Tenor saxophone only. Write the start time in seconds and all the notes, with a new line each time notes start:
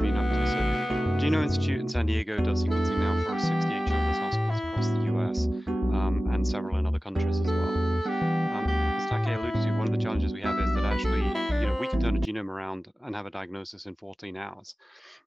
0.05 B3
2.71 A4
3.32 G4
3.90 G4
4.50 E4
7.48 A4
8.08 G4
8.68 G4
9.26 E4
10.46 E5
10.76 D5
10.91 B4
11.05 A4
11.21 G4
11.35 E4
11.51 D4
11.65 C4